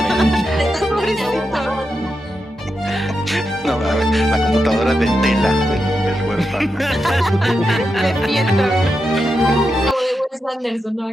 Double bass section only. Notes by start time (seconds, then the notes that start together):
0.11 D2
0.46 D#2
0.81 D2
1.16 C2
1.53 D2
2.60 G1
3.67 D2
4.71 D#2
5.08 C2
5.43 D2
5.79 G1
6.90 D2
7.07 F2
7.26 G2
7.43 A#2
7.61 A2
7.79 G2
7.96 F#2
8.14 D2
8.32 A2
8.49 G2
8.66 F#2
8.85 D2
9.02 D#2
9.37 D2
9.72 C2